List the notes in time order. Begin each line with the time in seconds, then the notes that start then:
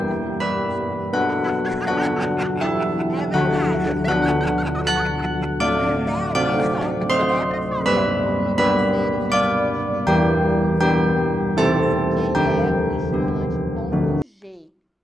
Already playing: B3 E4 G4 G5
0.40 B4 B5
1.13 B3 F#4 F#5
1.88 B3 D4 F#4 F#5
2.61 E4 E5
3.34 D3 F#4 F#5
4.08 B3 D4 F#4 F#5
4.87 F#5 F#6
5.60 A3 D5 D6
6.35 C4 F#4 D5 D6
7.10 C5 C6
7.86 G3 B4 B5
8.58 B3 G4 B4 B5
9.32 D5 D6
10.07 E3 G4 G5
10.81 B3 G4 G5
11.57 C4 E4 G4 A4 A5
12.35 D3 G4 G5
13.13 B3 G4
13.92 D3 A3 F#4